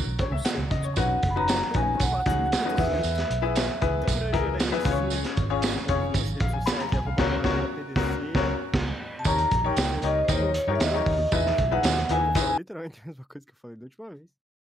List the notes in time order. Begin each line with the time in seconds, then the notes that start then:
0.06 B1
0.19 C#5, kick, closed hi-hat
0.31 C#2 E5
0.44 F#5, muted fingered electric bass stroke, snare, closed hi-hat, tambourine
0.57 C#2
0.70 C#3 D#5, kick, closed hi-hat
0.83 C#5
0.96 B1 C#4 D#4 F#4 B4 F#5, kick, closed hi-hat, tambourine
1.23 F#1, kick, closed hi-hat
1.30 B5
1.36 C#4 D#4 F#4 B4 A#5
1.48 snare, closed hi-hat, tambourine
1.62 snare
1.74 A#1 C#4 D#4 F#4 B4 G#5, kick, closed hi-hat
2.00 B1 F#5, kick, closed hi-hat, tambourine
2.26 C#2 C#4 D#4 F#4 G#4 F#5, kick, closed hi-hat
2.52 snare, closed hi-hat, tambourine
2.65 C#4 D#4 F#4 B4
2.78 E2 B3 E4 G#4 B4 E5, kick, open hi-hat
2.91 D#2
3.03 E2, closed hi-hat, tambourine
3.18 snare, closed hi-hat
3.30 B1, closed hi-hat
3.42 B3 E4 G#4 B4
3.55 snare, closed hi-hat, tambourine
3.81 C#2 B3 E4 G#4 B4, kick, closed hi-hat
4.08 B1, kick, closed hi-hat, tambourine
4.32 C#2 B3 E4 G#4 A#4, kick, closed hi-hat
4.60 snare, closed hi-hat, tambourine
4.72 B3 E4 G#4 B4, closed hi-hat
4.85 C#2 C#4 F4 G#4 B4, kick, closed hi-hat
4.91 C#5
5.10 closed hi-hat, tambourine
5.24 snare, closed hi-hat
5.37 G#1, kick, closed hi-hat
5.50 C#4 F4 G#4 C#5
5.62 snare, closed hi-hat, tambourine
5.76 snare
5.88 F1 C#4 F4 G#4 C#5, kick, closed hi-hat
6.14 G#1, kick, closed hi-hat, tambourine
6.40 A#1 F5, kick, closed hi-hat
6.53 G#5
6.66 B5, snare, closed hi-hat, tambourine
6.80 A#5, closed hi-hat
6.92 B1 G#5, kick, closed hi-hat
7.05 C2 F5
7.18 C#2 C#4 F#4 A#4 C#5, kick, snare, crash
7.44 C#2 C#4 F#4 A#4 C#5, kick, snare
7.96 C#2 C#4 F#4 A#4, kick, snare
8.35 C#2 C#4 F#4 A#4 C#5, kick, snare
8.74 C#2, kick, snare, crash
9.19 A5
9.24 D#2 D#4 G4 A#4 C#5 A#5, kick, closed hi-hat, tambourine
9.38 closed hi-hat
9.51 A#1, kick, closed hi-hat
9.64 D#4 G4 A#4 C#5 G5
9.76 C#2, snare, closed hi-hat, tambourine
10.02 C#2 D#4 G4 A#4 C#5 D#5, closed hi-hat
10.25 D#2 D#4 A#4 C5, kick, closed hi-hat
10.29 G4 C#5 D#5, tambourine
10.54 C#5, closed hi-hat
10.67 G2 D#4 G4 A#4 C#5
10.75 E5
10.80 D#2 D#5, snare, closed hi-hat, tambourine
10.94 D#4 G4 A#4 C#5
11.06 D#2, kick, open hi-hat
11.32 E2 D#4 E4 G#4 B4 E5, kick, closed hi-hat, tambourine
11.46 snare
11.58 B1, kick, closed hi-hat
11.71 D#4 E4 G#4 B4 F#5
11.83 D#2, snare, closed hi-hat, tambourine
11.97 snare
12.09 D#2 D#4 E4 G#4 B4 G#5, closed hi-hat
12.35 D#4 E4 G#4 B4 G#5, kick, closed hi-hat, tambourine